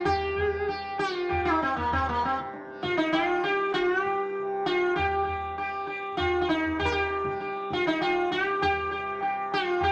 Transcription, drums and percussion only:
0.06 tabla na, tabla ge
0.37 tabla ge
0.69 tabla na
0.99 tabla te
1.31 tabla na, tabla ge
1.62 tabla te
1.77 tabla ge
1.92 tabla tin, tabla ge
2.23 tabla na
2.38 tabla ke
2.54 tabla te
2.68 tabla te
2.84 tabla ke
2.99 tabla te
3.15 tabla na
3.44 tabla te
3.75 tabla na
4.05 tabla ke
4.35 tabla na
4.67 tabla na
4.97 tabla na, tabla ge
5.27 tabla ge
5.58 tabla na
5.88 tabla te
6.19 tabla na, tabla ge
6.49 tabla te
6.65 tabla ge
6.80 tabla tin, tabla ge
7.09 tabla na
7.25 tabla ke
7.41 tabla te
7.56 tabla te
7.70 tabla ke
7.86 tabla te
8.01 tabla na
8.31 tabla ke
8.46 tabla te
8.61 tabla na, tabla ge
8.91 tabla te
9.21 tabla na
9.52 tabla na
9.81 tabla na, tabla ge

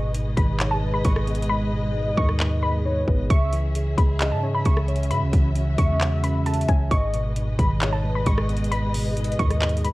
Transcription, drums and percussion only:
0.14 closed hi-hat
0.37 kick, closed hi-hat
0.60 clap, closed hi-hat
1.04 kick, closed hi-hat
1.16 cross-stick
1.27 closed hi-hat
1.35 closed hi-hat
1.42 closed hi-hat
2.18 kick
2.29 cross-stick
2.40 clap
3.08 kick
3.30 kick, closed hi-hat
3.53 closed hi-hat
3.75 closed hi-hat
3.98 kick, closed hi-hat
4.21 clap, closed hi-hat
4.65 kick, closed hi-hat
4.77 cross-stick
4.88 closed hi-hat
4.96 closed hi-hat
5.03 closed hi-hat
5.11 closed hi-hat
5.33 kick, closed hi-hat
5.56 closed hi-hat
5.78 kick, closed hi-hat
6.01 clap, closed hi-hat
6.24 closed hi-hat
6.46 closed hi-hat
6.54 closed hi-hat
6.61 closed hi-hat
6.68 kick, closed hi-hat
6.91 kick, closed hi-hat
7.14 closed hi-hat
7.36 closed hi-hat
7.59 kick, closed hi-hat
7.82 clap, closed hi-hat
8.26 kick, closed hi-hat
8.38 cross-stick
8.49 closed hi-hat
8.57 closed hi-hat
8.64 closed hi-hat
8.72 closed hi-hat
8.94 open hi-hat
9.17 closed hi-hat
9.24 closed hi-hat
9.32 closed hi-hat
9.39 kick, closed hi-hat
9.51 cross-stick, closed hi-hat
9.62 clap, closed hi-hat
9.69 closed hi-hat
9.77 closed hi-hat
9.85 closed hi-hat

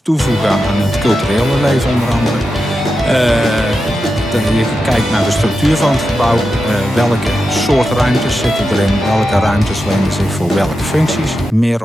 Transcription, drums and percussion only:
0.20 kick, open hi-hat
0.50 snare, open hi-hat
0.64 kick
0.80 open hi-hat
0.94 kick
1.09 snare, open hi-hat
1.24 kick
1.38 kick, open hi-hat
1.53 kick
1.67 snare, open hi-hat
1.82 kick
1.96 open hi-hat
2.12 kick
2.26 snare, open hi-hat
2.41 kick
2.56 kick, open hi-hat
2.85 snare, open hi-hat
2.99 kick
3.14 open hi-hat
3.29 kick
3.43 snare, open hi-hat
3.58 kick
3.73 kick, open hi-hat
3.88 kick
4.04 snare, open hi-hat
4.18 kick
4.33 open hi-hat
4.47 kick
4.62 snare
4.77 floor tom
4.91 kick, crash
5.21 snare, open hi-hat
5.36 kick
5.51 open hi-hat
5.65 kick
5.80 snare, open hi-hat
5.94 kick
6.09 kick, open hi-hat
6.24 kick
6.38 snare, open hi-hat
6.53 kick
6.67 open hi-hat
6.97 snare, open hi-hat
7.26 kick, open hi-hat
7.56 snare, open hi-hat
7.71 kick
7.85 open hi-hat
8.00 kick
8.15 snare, open hi-hat
8.29 kick
8.44 kick, open hi-hat
8.59 kick
8.74 snare, open hi-hat
8.88 kick
9.04 snare
9.32 mid tom
9.46 floor tom
9.62 kick, crash
9.76 open hi-hat
9.90 snare, open hi-hat
10.05 kick, open hi-hat
10.20 kick, open hi-hat
10.35 open hi-hat
10.50 snare, open hi-hat
10.64 kick, open hi-hat
10.79 kick, open hi-hat
10.94 open hi-hat
11.08 snare, open hi-hat
11.23 kick, open hi-hat
11.38 kick, open hi-hat

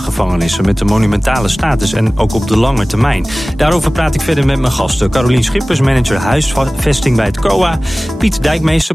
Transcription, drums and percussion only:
0.06 shaker
0.17 kick, shaker
0.30 shaker
0.41 open hi-hat, shaker
0.53 shaker
0.65 kick, shaker
0.77 shaker
0.88 open hi-hat, shaker
1.00 mid tom, shaker
1.12 kick, shaker
1.24 shaker
1.36 open hi-hat, shaker
1.48 shaker
1.59 kick, shaker
1.71 shaker
1.83 open hi-hat, shaker
1.95 shaker
2.06 kick, shaker
2.19 shaker
2.30 open hi-hat, shaker
2.42 shaker
2.54 kick, shaker
2.66 shaker
2.77 mid tom, open hi-hat, shaker
2.89 shaker
3.01 kick, shaker
3.13 shaker
3.25 open hi-hat, shaker
3.37 shaker
3.48 kick, shaker
3.60 mid tom, shaker
3.72 open hi-hat, shaker
3.84 shaker
3.95 kick, shaker
4.08 shaker
4.19 open hi-hat, shaker
4.31 shaker
4.43 kick, shaker
4.55 shaker
4.66 open hi-hat, shaker
4.78 mid tom, shaker
4.90 kick, shaker
5.02 shaker
5.13 open hi-hat, shaker
5.26 shaker
5.37 kick, shaker
5.49 shaker
5.61 open hi-hat, shaker
5.73 shaker
5.84 kick, shaker
5.96 shaker
6.08 open hi-hat, shaker
6.20 shaker
6.32 kick, shaker
6.44 shaker
6.55 mid tom, open hi-hat, shaker
6.67 shaker
6.79 kick, shaker
6.91 shaker
7.03 open hi-hat, shaker
7.15 shaker
7.26 kick, shaker
7.38 mid tom, shaker
7.50 open hi-hat, shaker
7.62 shaker
7.73 kick, shaker
7.85 shaker
7.97 open hi-hat, shaker
8.09 shaker
8.21 kick, shaker
8.33 shaker
8.44 open hi-hat, shaker
8.56 mid tom, shaker
8.68 kick, shaker

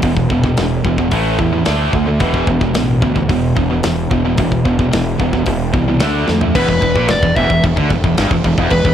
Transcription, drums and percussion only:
0.02 kick, open hi-hat
0.17 kick
0.30 kick
0.44 kick
0.57 snare, open hi-hat
0.85 kick
0.98 kick
1.11 kick, open hi-hat
1.39 kick
1.65 snare, open hi-hat
1.93 kick
2.20 kick, open hi-hat
2.34 kick
2.47 kick
2.61 kick
2.74 snare, open hi-hat
3.02 kick
3.16 kick
3.29 kick, open hi-hat
3.57 kick
3.83 snare, open hi-hat
4.11 kick
4.38 kick, open hi-hat
4.52 kick
4.65 kick
4.79 kick
4.93 snare, open hi-hat
5.20 kick
5.33 kick
5.46 kick, open hi-hat
5.74 kick
6.00 snare, open hi-hat
6.28 snare
6.41 floor tom
6.55 kick, crash
6.69 kick
6.82 kick, crash
6.96 kick
7.08 snare, crash
7.23 kick
7.36 kick, crash
7.50 kick
7.64 kick, crash
7.77 kick
7.90 kick, crash
8.04 kick
8.17 snare, crash
8.31 kick
8.44 kick, crash
8.58 kick
8.70 kick, crash
8.85 kick

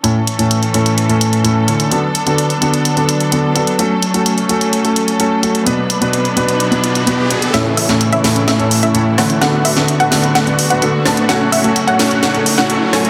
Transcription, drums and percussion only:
0.04 closed hi-hat
0.27 closed hi-hat
0.39 closed hi-hat
0.51 closed hi-hat
0.63 closed hi-hat
0.74 closed hi-hat
0.86 closed hi-hat
0.98 closed hi-hat
1.10 closed hi-hat
1.21 closed hi-hat
1.33 closed hi-hat
1.45 closed hi-hat
1.68 closed hi-hat
1.80 closed hi-hat
1.92 closed hi-hat
2.15 closed hi-hat
2.27 closed hi-hat
2.38 closed hi-hat
2.50 closed hi-hat
2.62 closed hi-hat
2.74 closed hi-hat
2.85 closed hi-hat
2.97 closed hi-hat
3.09 closed hi-hat
3.20 closed hi-hat
3.32 closed hi-hat
3.56 closed hi-hat
3.67 closed hi-hat
3.79 closed hi-hat
4.02 closed hi-hat
4.14 closed hi-hat
4.26 closed hi-hat
4.38 closed hi-hat
4.49 closed hi-hat
4.61 closed hi-hat
4.73 closed hi-hat
4.85 closed hi-hat
4.96 closed hi-hat
5.08 closed hi-hat
5.20 closed hi-hat
5.43 closed hi-hat
5.55 closed hi-hat
5.67 closed hi-hat
5.90 closed hi-hat
6.02 closed hi-hat
6.13 closed hi-hat
6.25 closed hi-hat
6.37 closed hi-hat
6.48 closed hi-hat
6.60 closed hi-hat
6.72 closed hi-hat
6.84 closed hi-hat
6.95 closed hi-hat
7.07 closed hi-hat
7.31 closed hi-hat
7.42 closed hi-hat
7.54 snare, closed hi-hat
7.77 open hi-hat
7.89 snare, closed hi-hat
8.01 closed hi-hat
8.13 closed hi-hat
8.24 snare, open hi-hat
8.36 closed hi-hat
8.48 snare, closed hi-hat
8.60 closed hi-hat
8.71 open hi-hat
8.83 closed hi-hat
8.95 closed hi-hat
9.18 cross-stick, snare, open hi-hat
9.30 closed hi-hat
9.42 snare, closed hi-hat
9.65 open hi-hat
9.77 snare, closed hi-hat
9.88 closed hi-hat
10.00 closed hi-hat
10.12 snare, open hi-hat
10.24 closed hi-hat
10.35 snare, closed hi-hat
10.47 closed hi-hat
10.59 open hi-hat
10.70 closed hi-hat
10.82 closed hi-hat
11.06 cross-stick, snare, open hi-hat
11.17 closed hi-hat
11.29 snare, closed hi-hat
11.52 open hi-hat
11.64 closed hi-hat
11.76 closed hi-hat
11.88 closed hi-hat
11.99 snare, open hi-hat
12.11 closed hi-hat
12.23 snare, closed hi-hat
12.35 closed hi-hat
12.46 open hi-hat
12.58 snare
12.70 closed hi-hat
12.93 cross-stick, snare, open hi-hat
13.05 closed hi-hat

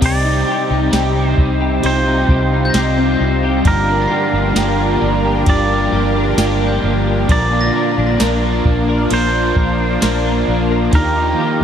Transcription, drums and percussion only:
0.02 kick, crash, ride
0.93 snare, ride, tambourine
1.38 kick
1.83 ride
2.29 kick
2.74 snare, ride, tambourine
3.65 kick, ride
4.56 snare, ride, tambourine
5.46 kick, ride
6.38 snare, ride, tambourine
7.29 kick, ride
8.20 snare, ride, tambourine
8.65 kick
9.11 ride
9.56 kick
10.02 snare, ride, tambourine
10.93 kick, ride

